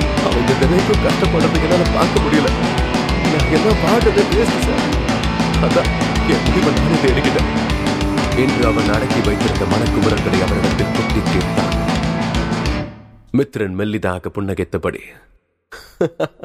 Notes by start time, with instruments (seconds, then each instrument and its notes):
Already playing: overdriven electric guitar G2 D3 G3
0.00 picked electric bass B1, distorted electric guitar G2 D3 G3, kick, crash
0.16 picked electric bass G1, snare
0.31 picked electric bass A1, overdriven electric guitar A2 E3 A3, distorted electric guitar A2 E3 A3, lead electric guitar A4, kick, crash
0.35 lead electric guitar A5
0.47 picked electric bass A1, snare
0.55 lead electric guitar G4 G5
0.62 picked electric bass E2, kick, crash
0.78 picked electric bass A1, distorted electric guitar A2 E3 A3, snare
0.87 lead electric guitar F#4 F#5
0.93 picked electric bass A1, overdriven electric guitar A2 E3 A3, kick, crash
1.09 picked electric bass A1, snare
1.23 picked electric bass A1, distorted electric guitar A2 E3 A3, lead electric guitar F#4 F#5, kick, crash
1.39 picked electric bass A1, snare
1.54 picked electric bass A1, overdriven electric guitar A2 E3, distorted electric guitar A2 E3 A3, lead electric guitar E4 E5, kick, crash
1.58 overdriven electric guitar A3
1.70 picked electric bass A1, lead electric guitar E4 E5, snare
1.85 picked electric bass A1, kick, crash
1.99 picked electric bass A1, distorted electric guitar A2 E3 A3, lead electric guitar G4 G5, snare
2.16 picked electric bass A1, overdriven electric guitar A2 E3, lead electric guitar A4 A5, kick, crash
2.20 overdriven electric guitar A3
2.32 picked electric bass A1, snare
2.46 picked electric bass C#2, distorted electric guitar A2 E3 A3, kick, snare
2.61 picked electric bass E1, distorted electric guitar E2 B2 E3, overdriven electric guitar E2 B2, snare
2.65 overdriven electric guitar E3
2.78 picked electric bass E1, lead electric guitar B4 B5, kick, crash
2.94 picked electric bass E1, snare
3.02 lead electric guitar G#4 G#5
3.08 picked electric bass B1, distorted electric guitar E2 B2 E3, kick, crash
3.23 picked electric bass E1, overdriven electric guitar E2 B2 E3, snare
3.32 lead electric guitar F#4 F#5
3.39 picked electric bass E1, lead electric guitar F#4 F#5, kick, crash
3.54 picked electric bass E1, distorted electric guitar E2 B2 E3, snare
3.70 picked electric bass E1, lead electric guitar E4 E5, kick, crash
3.85 picked electric bass E1, overdriven electric guitar E2 B2 E3, distorted electric guitar E2 B2 E3, snare
4.01 picked electric bass E1, lead electric guitar D4 D5, kick, crash
4.15 picked electric bass E1, snare
4.31 picked electric bass E1, distorted electric guitar E2 B2 E3, lead electric guitar D4 D5, kick, crash
4.45 picked electric bass E1, overdriven electric guitar B2 E3, snare
4.50 overdriven electric guitar E2
4.62 picked electric bass E1, kick, crash
4.77 picked electric bass E1, distorted electric guitar E2 B2 E3, snare
4.92 picked electric bass G#1, kick, crash
5.06 picked electric bass A1, overdriven electric guitar A2 E3 A3, distorted electric guitar A2 E3 A3, snare
5.23 picked electric bass A1, lead electric guitar A4 A5, kick, crash
5.39 picked electric bass A1, snare
5.48 lead electric guitar G4 G5
5.52 picked electric bass E2, distorted electric guitar A2 E3 A3, kick, crash
5.68 picked electric bass A1, overdriven electric guitar A2 E3 A3, snare
5.79 lead electric guitar F#4 F#5
5.85 picked electric bass A1, kick, crash
5.99 picked electric bass A1, distorted electric guitar A2 E3 A3, snare
6.15 picked electric bass A1, lead electric guitar F#4 F#5, kick, crash
6.30 picked electric bass A1, lead electric guitar E5, snare
6.34 lead electric guitar E4
6.45 picked electric bass D1, overdriven electric guitar D2 A2 D3, distorted electric guitar D2 A2 D3, lead electric guitar F#4 F#5, kick, crash
6.61 picked electric bass D1, lead electric guitar D4 D5, snare
6.76 picked electric bass D1, kick, crash
6.91 picked electric bass D1, distorted electric guitar D2 A2 D3, snare
7.06 picked electric bass D1, overdriven electric guitar D2 A2, kick, crash
7.10 overdriven electric guitar D3
7.23 picked electric bass D1, snare
7.38 picked electric bass F#1, distorted electric guitar D2 A2 D3, kick, crash
7.54 picked electric bass D1, snare
7.68 picked electric bass G1, overdriven electric guitar G2 D3 G3, distorted electric guitar G2 D3, lead electric guitar D4, kick, open hi-hat
7.72 distorted electric guitar G3, lead electric guitar D5
7.86 lead electric guitar D4 D5, snare
8.01 picked electric bass G1, kick, open hi-hat
8.15 picked electric bass G1, distorted electric guitar G2 D3 G3, snare
8.24 kick
8.32 picked electric bass G1, lead electric guitar F#4 F#5, kick, open hi-hat
8.46 picked electric bass D1, overdriven electric guitar G2 D3 G3, snare
8.61 picked electric bass G1, overdriven electric guitar G2 D3 G3, lead electric guitar F#4 F#5, kick, open hi-hat
8.77 picked electric bass G1, snare
8.86 kick
8.92 picked electric bass G1, distorted electric guitar G2 D3 G3, overdriven electric guitar G2 D3, lead electric guitar D4 D5, kick, open hi-hat
8.96 overdriven electric guitar G3
9.08 picked electric bass G1, lead electric guitar E4 E5, snare
9.24 picked electric bass G1, kick, open hi-hat
9.39 picked electric bass G1, distorted electric guitar G2 D3 G3, lead electric guitar D4 D5, snare
9.48 kick
9.55 picked electric bass G1, lead electric guitar D4 D5, kick, open hi-hat
9.70 picked electric bass G1, overdriven electric guitar G2 D3 G3, snare
9.85 picked electric bass G1, overdriven electric guitar G2 D3 G3, kick, open hi-hat
10.02 picked electric bass G1, snare
10.10 kick
10.16 picked electric bass A1, overdriven electric guitar A2 E3, distorted electric guitar A2 E3 A3, lead electric guitar C#4 C#5, kick, open hi-hat
10.20 overdriven electric guitar A3
10.32 lead electric guitar C#4 C#5, snare
10.48 picked electric bass A1, kick, open hi-hat
10.62 picked electric bass A1, distorted electric guitar A2 E3 A3, snare
10.71 kick
10.78 picked electric bass A1, lead electric guitar E4 E5, kick, open hi-hat
10.93 picked electric bass E1, overdriven electric guitar A2 E3 A3, lead electric guitar F#4 F#5, snare
11.09 picked electric bass A1, overdriven electric guitar A2 E3 A3, lead electric guitar G4 G5, kick, open hi-hat
11.25 picked electric bass A1, snare
11.33 lead electric guitar F#4 F#5, kick
11.40 picked electric bass A1, distorted electric guitar A2 E3 A3, overdriven electric guitar A2 E3, lead electric guitar E4 E5, kick, open hi-hat
11.44 overdriven electric guitar A3
11.56 picked electric bass A1, snare
11.72 picked electric bass A1, kick, open hi-hat
11.85 picked electric bass A1, distorted electric guitar A2 E3 A3, snare
11.95 kick
12.03 picked electric bass A1, kick, snare
12.18 picked electric bass A1, overdriven electric guitar A2 E3 A3, snare
12.34 picked electric bass A1, overdriven electric guitar A2 E3 A3, kick, snare
12.49 picked electric bass A1, snare
12.65 picked electric bass D1, distorted electric guitar D2 A2 D3, overdriven electric guitar D2 A2 D3, lead electric guitar D5, kick, crash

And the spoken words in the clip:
அவங்க தினைக்கும் கஷ்டப்படுறதுக்கு என்னால பார்க்க முடியல. நான் எல்லாம் வாடுறதே வேஸ்ட் சார் அதான் என் முடிவை நானே தேடிக்கிட்டேன். என்று அவன் அடக்கி வைத்திருந்த மனக்குமுறல்களை அவரிடத்தில் கொட்டி தீர்த்தான். மித்ரன் மெல்லிதாக புன்னகைத்தபடி